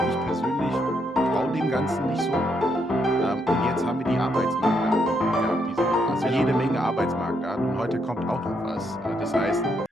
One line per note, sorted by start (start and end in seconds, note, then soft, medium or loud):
0.00 0.24 F1 medium
0.00 0.24 F2 medium
0.00 0.27 G4 medium
0.00 0.27 C5 medium
0.00 0.27 G5 medium
0.28 0.45 F3 soft
0.28 0.45 A3 soft
0.28 0.45 C4 soft
0.28 0.43 A4 soft
0.28 0.43 A5 medium
0.43 0.70 A#4 medium
0.43 0.66 A#5 medium
0.59 0.83 C2 medium
0.59 0.83 C3 medium
0.73 1.14 C5 medium
0.73 1.14 C6 medium
0.88 1.03 F3 soft
0.88 1.04 A3 soft
0.88 1.04 C4 medium
1.16 1.40 C2 medium
1.16 1.40 C3 medium
1.16 1.30 A#4 medium
1.16 1.30 A#5 medium
1.32 1.58 A4 medium
1.32 1.58 A5 medium
1.46 1.61 E3 soft
1.46 1.62 A#3 soft
1.46 1.62 C4 soft
1.60 1.87 G4 medium
1.60 1.87 G5 medium
1.74 1.98 G1 medium
1.74 1.98 G2 medium
1.89 2.16 F4 medium
1.89 2.16 F5 medium
2.03 2.19 E3 soft
2.03 2.19 A#3 soft
2.03 2.19 C4 medium
2.18 2.32 G4 medium
2.18 2.32 G5 medium
2.33 2.57 F1 medium
2.33 2.57 F2 medium
2.33 2.60 F4 medium
2.33 2.60 C5 medium
2.33 2.56 F5 medium
2.61 2.77 F3 soft
2.61 2.77 A3 soft
2.61 2.78 C4 medium
2.61 2.75 A4 medium
2.61 2.75 A5 medium
2.75 3.03 F4 medium
2.75 2.98 F5 medium
2.89 3.14 C2 medium
2.89 3.14 C3 medium
3.04 3.46 G4 medium
3.04 3.39 G5 medium
3.19 3.35 F3 soft
3.19 3.35 A3 soft
3.19 3.35 C4 medium
3.47 3.72 F1 medium
3.47 3.72 F2 loud
3.47 4.02 A4 medium
3.47 4.02 F5 medium
3.47 3.93 A5 loud
3.76 3.92 F3 medium
3.76 3.93 A3 soft
3.76 3.93 C4 medium
4.05 4.30 C2 medium
4.05 4.30 C3 medium
4.34 4.50 F3 medium
4.34 4.51 A3 medium
4.34 4.51 C4 medium
4.34 4.62 C5 medium
4.34 4.57 C6 loud
4.63 4.88 A1 medium
4.63 4.88 A2 loud
4.63 4.91 A4 medium
4.63 4.91 F5 medium
4.63 4.86 A5 loud
4.92 5.08 F3 medium
4.92 5.08 A3 medium
4.92 5.09 C4 medium
4.92 5.06 A#4 medium
4.92 5.07 A#5 loud
5.06 5.34 C5 medium
5.06 5.34 C6 loud
5.20 5.46 A1 medium
5.20 5.45 A2 medium
5.33 5.76 D5 medium
5.33 5.69 D6 loud
5.48 5.65 F3 medium
5.48 5.65 A3 medium
5.48 5.65 C4 medium
5.78 6.03 A#1 medium
5.78 6.03 A#2 medium
5.78 5.92 C5 medium
5.78 5.93 C6 loud
5.93 6.21 A#4 medium
5.93 6.17 A#5 medium
6.08 6.24 D3 soft
6.08 6.24 G3 soft
6.08 6.25 D4 soft
6.22 6.50 G4 medium
6.22 6.51 E5 medium
6.22 6.50 G5 medium
6.38 6.63 C2 medium
6.38 6.63 C3 medium
6.53 6.81 A4 medium
6.53 6.81 A5 medium
6.69 6.85 E3 soft
6.69 6.85 A#3 soft
6.69 6.85 C4 soft
6.85 6.98 G4 medium
6.85 6.98 G5 medium
6.98 7.23 F1 medium
6.98 7.23 F2 medium
6.98 8.71 F4 medium
6.98 8.71 C5 medium
6.98 8.39 F5 medium
7.28 7.44 F3 soft
7.28 7.44 A3 soft
7.28 7.44 C4 soft
7.57 7.81 C2 medium
7.57 7.81 C3 medium
7.87 8.03 F3 soft
7.87 8.04 A3 soft
7.87 8.03 C4 soft
8.16 8.41 F1 medium
8.16 8.41 F2 medium
8.45 8.67 A1 medium
8.45 8.67 A2 medium
8.76 8.97 G1 medium
8.76 8.97 G2 medium
9.04 9.26 A1 medium
9.04 9.26 A2 medium
9.04 9.18 E4 medium
9.04 9.18 E5 medium
9.21 9.33 D4 soft
9.21 9.34 D5 medium
9.34 9.58 A#1 medium
9.34 9.58 A#2 medium
9.34 9.47 E4 medium
9.34 9.48 E5 medium
9.49 9.63 F4 medium
9.49 9.63 F5 medium
9.64 9.79 D3 soft
9.64 9.80 G3 soft
9.64 9.80 D4 soft
9.64 9.77 G4 medium
9.64 9.77 G5 medium
9.78 9.86 C5 medium
9.78 9.86 C6 medium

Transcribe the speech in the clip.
ich persönlich traue dem Ganzen nicht so. Ähm, und jetzt haben wir die Arbeitsmarktdaten gehabt diese Woche. Also Genau. jede Menge Arbeitsmarktdaten und heute kommt auch noch was. Das heißt,